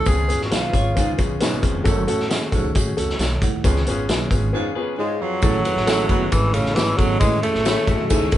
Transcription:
0.06 C#2 F2 B3 C#4 F4 G#4, kick, closed hi-hat, tambourine
0.28 G#1 B3 C#4 F4 G#4, closed hi-hat, tambourine
0.41 F#4, snare
0.51 B1 B3 C#4 F4 G#4 B4, snare, closed hi-hat, tambourine
0.72 G#1 B3 C#4 F4 G#4 C#5, kick, closed hi-hat, tambourine
0.95 C#2 G#2 B3 C#4 F4 G#4, kick, closed hi-hat, tambourine
1.18 B1 B3 C#4 F4 G#4, kick, closed hi-hat, tambourine
1.40 B1 G#2 B3 C#4 F4 B4, snare, closed hi-hat, tambourine
1.62 E1 F2 B3 C#4 F4 G#4, kick, closed hi-hat, tambourine
1.75 F1
1.84 F#1 F#2 A3 C#4 F#4 A4, kick, closed hi-hat, tambourine
2.07 A1 A3 C#4 F#4 A4, closed hi-hat, tambourine
2.19 snare
2.30 A3 C#4 F#4 G#4, snare, closed hi-hat, tambourine
2.52 B1 G#2 A3 C#4 F#4 A4, kick, closed hi-hat, tambourine
2.64 C#2
2.75 A1 A3 C#4 F#4 G#4, kick, closed hi-hat, tambourine
2.97 C#2 A3 C#4 F#4 A4, closed hi-hat, tambourine
3.09 snare
3.19 B1 C#5, snare, closed hi-hat, tambourine
3.42 C2 A2 F#5, kick, closed hi-hat, tambourine
3.64 C#2 F2 B3 C#4 F4 G#4, kick, closed hi-hat, tambourine
3.76 snare
3.87 G#1 B3 C#4 F4 G#4, closed hi-hat, tambourine
4.08 B1 B3 C#4 F4 G#4, snare, closed hi-hat, tambourine
4.31 G#1 B3 C#4 F4 G#4, kick, closed hi-hat, tambourine
4.53 G#2 B3 C#4 F4 G#4
4.75 B3 C#4 F4 G#4 B4
4.98 G#2 G#3 F4 G#4 C#5
5.21 F2 F#3 G#4 B4
5.42 A1 A2 A3 C#4 E4 G#4 A4, kick, ride, tambourine
5.65 A3 C#4 E4 G#4 B4, ride, tambourine
5.76 A1, snare
5.87 A3 C#4 E4 G#4 A4, snare, ride, tambourine
6.09 F#1 B2 A3 C#4 E4 G#4 B4, kick, ride, tambourine
6.32 G#1 E3 A3 C#4 E4 G#4 A4, kick, ride, tambourine
6.54 A1 C#3 A3 C#4 E4 G#4 A4, ride, tambourine
6.65 snare
6.75 G#1 E3 A3 C#4 E4 G#4 A4, snare, ride, tambourine
6.98 G#1 B2 F#3 A3 C#4 E4 G#4 A4, kick, ride, tambourine
7.20 A1 A2 G#3 A3 C#4 E4 G#4 B4, kick, ride, tambourine
7.43 A3 C#4 E4 G#4 A4, ride, tambourine
7.54 A1, snare
7.65 A3 C#4 E4 G#4 A4 C#5, snare, ride, tambourine
7.87 A1 A3 C#4 E4 F#4 G#4 A4, kick, ride, tambourine
8.00 B1
8.10 C#2 G#2 A3 C#4 E4 G#4 A4, kick, ride, tambourine
8.31 B1 A3 C#4 E4 G#4 A4, kick, ride, tambourine

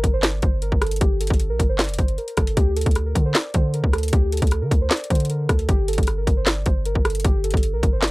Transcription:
Already playing: A#4
0.04 G1, kick, closed hi-hat
0.13 C5
0.23 snare, clap, closed hi-hat
0.42 G1 C5, kick, closed hi-hat
0.62 A#4, closed hi-hat
0.72 G1, kick
0.82 A4, cross-stick, closed hi-hat
0.87 closed hi-hat
0.91 closed hi-hat
0.96 closed hi-hat
1.01 G1 G4, kick, closed hi-hat
1.20 A4, closed hi-hat
1.27 G1, kick, closed hi-hat
1.34 closed hi-hat
1.40 closed hi-hat
1.50 A#1 A#4
1.60 G1, kick, closed hi-hat
1.69 C5
1.79 D5, snare, clap, closed hi-hat
1.84 closed hi-hat
1.89 F1, closed hi-hat
1.94 closed hi-hat
1.98 G1 C5, kick, closed hi-hat
2.08 closed hi-hat
2.18 A#4, closed hi-hat
2.28 closed hi-hat
2.37 G1 A4, kick, cross-stick, closed hi-hat, open hi-hat
2.47 closed hi-hat
2.57 D2 G4, kick, closed hi-hat
2.76 A4, closed hi-hat
2.81 closed hi-hat
2.86 D2, kick, closed hi-hat
2.91 closed hi-hat
2.95 cross-stick, closed hi-hat
3.06 A#4
3.15 D3, kick, closed hi-hat
3.25 C5
3.35 D5, snare, clap, closed hi-hat
3.54 D3 C5, kick, closed hi-hat
3.74 A#4, closed hi-hat
3.84 D2, kick
3.93 A4, cross-stick, closed hi-hat
3.98 closed hi-hat
4.03 closed hi-hat
4.08 closed hi-hat
4.13 D2 G4, kick, closed hi-hat
4.32 A4, closed hi-hat
4.37 closed hi-hat
4.42 D2, kick, closed hi-hat
4.47 closed hi-hat
4.51 cross-stick, closed hi-hat
4.62 D3 A#4
4.71 D2, kick, closed hi-hat
4.81 C5
4.90 D5, snare, clap, closed hi-hat
4.97 closed hi-hat
5.04 closed hi-hat
5.10 D3 C5, kick, closed hi-hat
5.15 closed hi-hat
5.20 closed hi-hat
5.25 closed hi-hat
5.30 A#4, closed hi-hat
5.49 D2 A4, kick, cross-stick, closed hi-hat
5.59 closed hi-hat
5.69 G1 G4, kick, closed hi-hat
5.88 A4, closed hi-hat
5.93 closed hi-hat
5.98 G1, kick, closed hi-hat
6.03 closed hi-hat
6.07 cross-stick, closed hi-hat
6.17 A#4
6.27 G1, kick, closed hi-hat
6.37 C5
6.46 D5, snare, clap, closed hi-hat
6.66 G1 C5, kick, closed hi-hat
6.85 A#4, closed hi-hat
6.95 G1, kick
7.05 A4, cross-stick, closed hi-hat
7.10 closed hi-hat
7.15 closed hi-hat
7.20 closed hi-hat
7.25 G1 G4, kick, closed hi-hat
7.44 A4, closed hi-hat
7.51 G1, kick, closed hi-hat
7.57 closed hi-hat
7.63 closed hi-hat
7.73 A#1 A#4
7.83 G1, kick, closed hi-hat
7.93 C5
8.02 D5, snare, clap, closed hi-hat
8.07 closed hi-hat

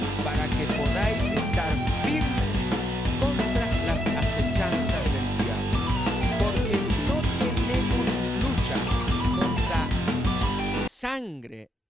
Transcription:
0.02 G1 G2 D3 G3, snare
0.19 snare
0.35 E1 E2 B2 E3, kick, crash
0.52 B1 B2 F#3 B3, kick, crash
0.69 E5, snare, crash
0.85 A#1 A#2 F3 A#3, kick, crash
1.03 E1 E2 B2 E3 E5, kick, crash
1.19 E1 E2 B2 E5, kick, crash
1.36 E1 E2 B2 G5, snare, crash
1.53 A1 A2 E3 A3, kick, crash
1.70 E1 E2 B2, kick, crash
1.87 F1 F2 C3 F3, kick, crash
2.04 E1 E2 B2, snare, crash
2.21 B1 B2 F#3 B3, kick, crash
2.38 G1 G2 D3 G3, kick, crash
2.54 B1 B2 F#3 B3, kick, crash
2.71 snare, crash
2.89 crash
3.05 E1 E2 B2 E3, kick, crash
3.22 B1 B2 F#3 B3, kick, crash
3.39 E5, snare, crash
3.55 A#1 A#2 F3 A#3, kick, crash
3.72 E1 E2 B2 E3 E5, kick, crash
3.89 E1 E2 B2 E5, kick, crash
4.06 E1 E2 B2 E5, snare, crash
4.22 A1 A2 E3 A3, kick, crash
4.39 E1 E2 B2, kick, crash
4.55 F1 F2 C3 F3, kick, crash
4.72 E1 E2 B2, snare, crash
4.89 B1 B2 F#3 B3, kick, crash
5.06 G1 G2 D3 G3, kick, crash
5.23 crash
5.39 snare, crash
5.56 crash
5.73 E1 E2 B2 E3 D6, kick, crash
5.87 B1 B2 F#3 B5, kick, crash
5.91 B3
5.96 A#5
6.06 A5, snare, crash
6.21 A#1 A#2 F3 A#3 G5, kick, crash
6.32 E5
6.40 E1 E2 B2 E3 D5, kick, crash
6.55 E1 E2 B2 B4, kick, crash
6.65 A4
6.73 E1 E2 B2 G4, snare, crash
6.88 A1 A2 E3 A3 E4, kick, crash
6.98 D4
7.07 E1 E2 B2 E4, kick, crash
7.24 F1 F2 C3 F3, kick, crash
7.40 E1 E2 B2, snare, crash
7.57 B1 B2 F#3 B3, kick, crash
7.74 G1 G2 D3 G3, kick, crash
7.91 B1 B2 F#3 B3, kick, crash
8.07 snare, crash
8.24 crash
8.41 E1 E2 B2 E3, kick, crash
8.58 B1 B2 F#3 B3, kick, crash
8.75 snare, crash
8.88 A#1 A#2 F3 D6, kick, crash
8.92 A#3
9.08 E1 E2 B2 E3 D6, kick, crash
9.21 E1 B5, kick
9.25 E2 B2, crash
9.34 D6
9.41 E1 E2 B2 B5, snare, crash
9.57 A1 A2 E3 A3 A5, kick, crash
9.67 B5
9.74 E1 E2 B2, kick, crash
9.91 F1 F2 C3 F3, kick, crash
10.07 E1 E2 B2, snare, crash
10.24 B1 B2 F#3 B3 D6, kick, crash
10.41 G1 G2 D3 G3 B5, kick, crash
10.58 G5, crash
10.74 B4, snare

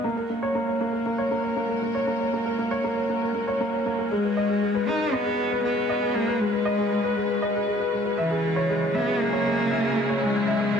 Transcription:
Already playing: G#3 C#4 F#4
0.04 A#3
0.17 A#4
0.30 A#3
0.43 C#5
0.55 A#3
0.68 C#5
0.81 A#3 A#4
0.93 A#4
1.06 A#3
1.18 C#5
1.31 A#3
1.44 C#5
1.56 A#3
1.69 A#4
1.82 A#3
1.95 C#5
2.07 A#3
2.21 C#5
2.33 A#3
2.46 A#4
2.58 A#3
2.71 C#5
2.84 A#3
2.97 C#5
3.09 A#3
3.22 A#4
3.35 A#3
3.48 C#5
3.61 A#3
3.73 C#5
3.86 A#3
3.99 A#4
4.11 G#3
4.24 B4
4.37 D#5
4.50 G#4
4.62 G#3
4.75 B4
4.87 G#3 D#4
5.00 B4
5.13 B3 D#5
5.25 G#4 B4
5.38 G#3
5.51 B4
5.64 G#3 B3
5.77 B4
5.89 D#5
6.02 G#4
6.14 G#3 A#3
6.27 B4
6.40 G#3
6.53 B4
6.65 D#5
6.79 G#4
6.91 G#3
7.04 B4
7.16 G#3
7.29 B4
7.42 D#5
7.55 G#4
7.67 G#3
7.80 B4
7.93 G#3
8.05 B4
8.18 C#3 E3 E5
8.31 G#4
8.44 G#3
8.52 F#3
8.56 C#5
8.69 G#3
8.82 B2 C#5
8.95 B3 E4 E5
9.07 G#4
9.20 G#3 A#3 G#4
9.33 C#5
9.45 G#3
9.58 C#5
9.71 E5
9.84 G#4
9.97 G#3
10.09 C#5
10.22 G#3
10.35 C#5
10.47 E5
10.60 G#4
10.72 G#3

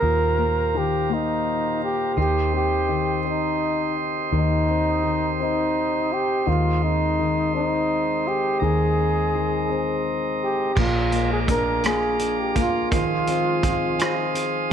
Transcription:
Already playing: D#3 A#3 G4 A#4 C5 A#5
0.02 D#2 A#2 F5
0.38 A#3
0.74 D#3 G4
1.09 A#3
1.13 D#4
1.84 G4
2.17 D#2 D#3 G4 D#5 C6
2.53 C4 G4
2.89 D#3
3.25 C4 D#4
4.32 D#2 D#3 D#4
4.67 C4
5.04 D#3
5.39 C4 D#4
6.13 G4
6.46 D#2 D#3 G#3 F4 D#5
6.82 C4 D#4
7.19 D#3
7.54 C4 D#4
8.28 G4
8.60 D#2 D#3 G#4 A#5
8.98 C4
9.35 D#3
9.69 C4
10.44 G4
10.75 A#1 F3 A#3 F4 G#4 F5 A#5 D6, kick, crash
11.12 G#3 A#3, closed hi-hat
11.32 G#4
11.48 A#3 D4 A#4, kick, closed hi-hat
11.84 A#3 F4 G#4, cross-stick, closed hi-hat
12.19 D4, closed hi-hat
12.40 G4
12.56 A#3 F4, kick, closed hi-hat
12.91 F1 D#3 F3 F4 C6 D#6, kick, closed hi-hat
13.27 G#3 C4, closed hi-hat
13.63 F3 C4, kick, closed hi-hat
13.99 C4 G#4, cross-stick, closed hi-hat
14.34 C4, closed hi-hat

